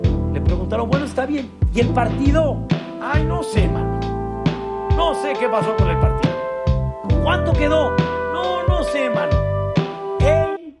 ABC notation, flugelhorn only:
X:1
M:4/4
L:1/16
Q:"Swing 16ths" 1/4=68
K:Am
V:1 name="Flugelhorn"
z12 E2 A2 | G4 G4 A4 c3 z | d2 B4 c d4- d G2 G2 |]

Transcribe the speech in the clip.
Le preguntaron, bueno, está bien. ¿Y el partido? Ay, no sé, mano. No sé qué pasó con el partido. ¿Cuánto quedó? No, no sé, mano. Él